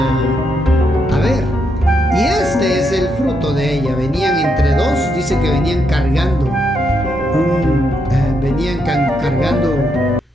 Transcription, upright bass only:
Already playing: A1
0.66 D2
0.94 A1
1.09 G1
1.81 D2
2.25 A#1
2.98 A1
3.41 G#1
4.14 G#2
4.57 D2
5.30 G1
5.58 B1
5.73 C2
6.46 G2
6.89 G#2
7.62 C2
7.91 G#1
8.05 G1
8.78 A#1
9.22 G1
9.94 G1

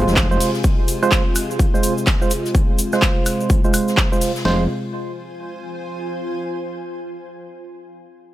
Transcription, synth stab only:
Already playing: G#3 F4 C5
0.31 G#3 F4 C5
1.03 G#3 F4 C5
1.74 G#3 F4 C5
2.22 G#3 F4 C5
2.93 G#3 F4 C5
3.64 G#3 F4 C5
4.12 G#3 F4 C5
4.45 G#3 F4 C5

